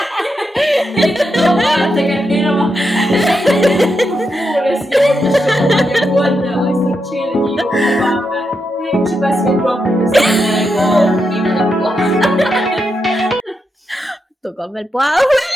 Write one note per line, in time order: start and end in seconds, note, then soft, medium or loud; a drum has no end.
0.56 4.77 A3 medium
0.56 4.77 F#4 medium
0.56 2.67 E5 medium
0.56 4.77 G#5 medium
0.56 kick loud
0.56 closed hi-hat soft
0.97 1.09 F#3 medium
0.97 1.09 A3 medium
0.97 1.09 C#4 medium
0.97 1.09 E4 medium
0.97 1.09 G#4 medium
0.97 closed hi-hat medium
1.09 kick medium
1.09 closed hi-hat soft
1.35 1.57 F#3 medium
1.35 1.57 A3 medium
1.35 1.57 C#4 medium
1.35 1.57 E4 medium
1.35 1.57 B4 medium
1.50 closed hi-hat medium
1.62 kick loud
1.62 closed hi-hat soft
1.77 2.26 F#3 medium
1.77 2.27 A3 medium
1.77 2.27 C#4 medium
1.77 2.27 E4 medium
1.77 2.27 G#4 medium
2.03 closed hi-hat medium
2.15 kick medium
2.15 closed hi-hat soft
2.29 3.06 F#3 medium
2.29 3.06 A3 medium
2.29 3.06 C#4 medium
2.29 3.07 E4 medium
2.29 3.07 A4 medium
2.57 closed hi-hat medium
2.69 4.79 F#5 medium
2.69 kick loud
2.69 closed hi-hat soft
3.09 3.29 F#3 medium
3.09 3.30 A3 medium
3.09 3.30 C#4 medium
3.09 3.30 E4 medium
3.09 3.30 G#4 medium
3.09 closed hi-hat medium
3.22 kick loud
3.22 closed hi-hat soft
3.48 3.72 F#3 medium
3.48 3.72 A3 medium
3.48 3.72 C#4 medium
3.48 3.72 E4 medium
3.48 3.72 G#4 medium
3.63 closed hi-hat medium
3.74 3.89 F#3 medium
3.74 3.89 A3 medium
3.74 3.89 C#4 medium
3.74 3.89 E4 medium
3.74 3.89 F#4 medium
3.74 kick loud
3.74 closed hi-hat soft
4.16 closed hi-hat medium
4.28 kick medium
4.28 closed hi-hat soft
4.69 closed hi-hat medium
4.81 6.92 D3 medium
4.81 6.91 B3 medium
4.81 9.02 C#5 medium
4.81 6.92 A5 medium
4.81 kick loud
4.81 closed hi-hat soft
5.22 5.34 F#3 medium
5.22 5.34 B3 medium
5.22 5.34 C#4 medium
5.22 5.34 D4 medium
5.22 5.34 A4 medium
5.22 closed hi-hat medium
5.34 kick loud
5.34 closed hi-hat soft
5.60 5.81 F#3 medium
5.60 5.81 B3 medium
5.60 5.82 C#4 medium
5.60 5.82 D4 medium
5.60 5.82 C#5 medium
5.75 closed hi-hat medium
5.87 kick loud
5.87 closed hi-hat soft
6.01 6.51 F#3 medium
6.01 6.51 B3 medium
6.01 6.51 C#4 medium
6.01 6.52 D4 medium
6.01 6.52 A4 medium
6.29 closed hi-hat medium
6.40 kick loud
6.40 closed hi-hat soft
6.54 6.92 F#3 medium
6.54 6.92 B3 medium
6.54 6.92 C#4 medium
6.54 6.92 D4 medium
6.54 6.92 B4 medium
6.82 closed hi-hat medium
6.93 9.04 E4 medium
6.93 9.04 B5 medium
6.93 kick loud
6.93 closed hi-hat soft
7.34 7.54 G#3 medium
7.34 7.54 B3 medium
7.34 7.54 C#4 medium
7.34 7.54 E4 medium
7.34 7.55 G#4 medium
7.34 closed hi-hat medium
7.46 kick medium
7.46 closed hi-hat soft
7.72 7.96 G#3 medium
7.72 7.97 B3 medium
7.72 7.97 C#4 medium
7.72 7.97 E4 medium
7.72 7.97 G#4 medium
7.88 closed hi-hat medium
7.99 8.13 G#3 medium
7.99 8.13 B3 medium
7.99 8.14 C#4 medium
7.99 8.14 E4 medium
7.99 8.14 F#4 medium
7.99 kick loud
7.99 closed hi-hat soft
8.41 closed hi-hat medium
8.53 kick loud
8.53 closed hi-hat soft
8.93 9.43 F#3 medium
8.93 9.43 A3 medium
8.93 9.43 C#4 medium
8.93 9.44 E4 medium
8.93 9.44 G#4 medium
8.93 closed hi-hat medium
9.06 13.27 A3 medium
9.06 9.13 F#4 medium
9.06 13.27 F#4 medium
9.06 13.27 E5 medium
9.06 13.27 G#5 medium
9.06 kick loud
9.06 closed hi-hat soft
9.32 9.37 F#4 medium
9.32 open hi-hat loud
9.46 9.58 F#3 medium
9.46 9.58 A3 medium
9.46 9.59 C#4 medium
9.46 9.59 E4 medium
9.46 9.59 G#4 medium
9.46 9.53 F#5 medium
9.46 closed hi-hat medium
9.59 9.70 E4 medium
9.59 kick medium
9.59 closed hi-hat soft
9.85 10.06 F#3 medium
9.85 10.06 A3 medium
9.85 10.06 C#4 medium
9.85 10.07 E4 medium
9.85 9.93 F#4 loud
9.85 10.07 B4 medium
9.85 open hi-hat loud
10.00 10.06 F#4 medium
10.00 closed hi-hat medium
10.12 10.19 C#5 medium
10.12 kick loud
10.12 closed hi-hat soft
10.26 10.76 F#3 medium
10.26 10.76 A3 medium
10.26 10.76 C#4 medium
10.26 10.77 E4 medium
10.26 10.77 G#4 medium
10.39 10.43 F#4 medium
10.39 open hi-hat medium
10.53 10.59 F#4 medium
10.53 closed hi-hat medium
10.65 10.76 G#4 medium
10.65 kick loud
10.65 closed hi-hat soft
10.79 11.56 F#3 medium
10.79 11.56 A3 medium
10.79 11.56 C#4 medium
10.79 11.56 E4 medium
10.92 10.99 F#4 medium
10.92 open hi-hat medium
11.06 11.12 F#4 medium
11.06 closed hi-hat medium
11.18 11.26 F#4 medium
11.18 kick loud
11.18 closed hi-hat soft
11.45 11.49 F#4 medium
11.45 open hi-hat loud
11.59 11.79 F#3 medium
11.59 11.79 A3 medium
11.59 11.79 C#4 medium
11.59 11.79 E4 medium
11.59 11.80 G#4 medium
11.59 11.66 F#5 medium
11.59 closed hi-hat medium
11.71 11.83 E4 medium
11.71 kick medium
11.71 closed hi-hat soft
11.97 12.21 F#3 medium
11.97 12.21 A3 medium
11.97 12.22 C#4 medium
11.97 12.22 E4 medium
11.97 12.06 F#4 loud
11.97 12.22 G#4 medium
11.97 open hi-hat loud
12.13 12.19 F#4 medium
12.13 closed hi-hat medium
12.24 12.38 F#3 medium
12.24 12.39 A3 medium
12.24 12.39 C#4 medium
12.24 12.39 E4 medium
12.24 12.39 F#4 medium
12.24 12.32 C#5 medium
12.24 kick loud
12.24 closed hi-hat soft
12.51 12.56 F#4 medium
12.51 open hi-hat medium
12.66 12.72 F#4 medium
12.66 closed hi-hat medium
12.78 12.89 G#4 medium
12.78 kick medium
12.78 closed hi-hat soft
13.04 13.12 F#4 medium
13.04 open hi-hat medium
13.19 13.25 F#4 medium
13.19 closed hi-hat medium
13.31 13.40 D3 medium
13.31 13.40 B3 medium
13.31 13.38 B4 medium
13.31 13.40 C#5 medium
13.31 13.40 A5 medium
13.31 kick loud
13.31 closed hi-hat soft